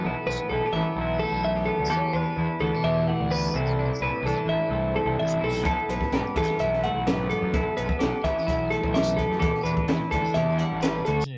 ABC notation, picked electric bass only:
X:1
M:4/4
L:1/16
Q:1/4=128
K:Bphr
V:1 name="Picked electric bass" clef=bass
B,,, z B,,, z B,,, z A,,, z B,,,3 B,,,4 D,, | E,, z E,, z E,, z D,, z E,,3 D,,3 C,,2- | C,,2 C,, z C,, z A,,, z C,,3 C,, A,,,2 B,,,2 | B,,, z B,,, z B,,, z A,,, z B,,,3 B,,,4 F,, |
B,,, z B,,, z B,,, z A,,, z B,,,3 B,,,4 F,, | E,, z E,, z E,, z D,, z E,,3 A,,,3 D,,2 |]